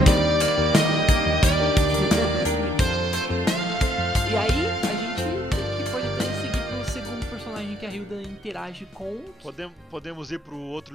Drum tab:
HH |x-x-x-x-x-xxx-x-|x-x-x-x-x-x-x-x-|x-x-x-x-xxxxx-x-|x-x-x-x-x-xx----|
SD |----o-------o---|----o-------o---|----o-------o---|----o-----------|
T1 |----------------|----------------|----------------|------------o---|
T2 |----------------|----------------|----------------|--------------o-|
FT |----------------|----------------|----------------|---------------o|
BD |o-----o-o-o-----|o-----o-o-o-----|o-----o-o-o-----|o-----o-o-o-----|